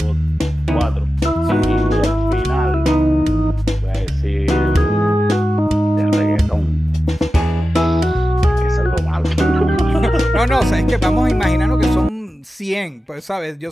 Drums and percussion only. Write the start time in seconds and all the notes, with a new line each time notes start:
0.00 kick, ride
0.40 snare, hi-hat pedal, ride
0.68 ride
0.81 kick, ride
1.22 snare, hi-hat pedal, ride
1.63 kick, ride
1.77 snare
1.90 snare
2.03 snare, hi-hat pedal, ride
2.31 ride
2.45 kick, ride
2.86 snare, hi-hat pedal, ride
3.26 kick, ride
3.67 snare, hi-hat pedal, ride
3.94 snare, ride
4.08 kick, ride
4.48 snare, hi-hat pedal, ride
4.75 kick, ride
5.30 snare, hi-hat pedal, ride
5.71 kick, ride
6.12 snare, hi-hat pedal, ride
6.39 kick, ride
6.52 kick
6.94 hi-hat pedal
7.08 snare
7.21 snare
7.34 kick, crash
7.75 snare, hi-hat pedal, ride
8.02 ride
8.16 kick
8.43 kick, ride
8.56 hi-hat pedal
8.97 kick, ride
9.24 snare
9.38 snare, hi-hat pedal, ride
9.79 kick, ride
10.19 snare, hi-hat pedal, ride
10.47 ride
10.61 kick, ride
10.88 snare
11.02 snare, hi-hat pedal, ride
11.30 ride
11.43 kick, ride
11.83 snare, hi-hat pedal, ride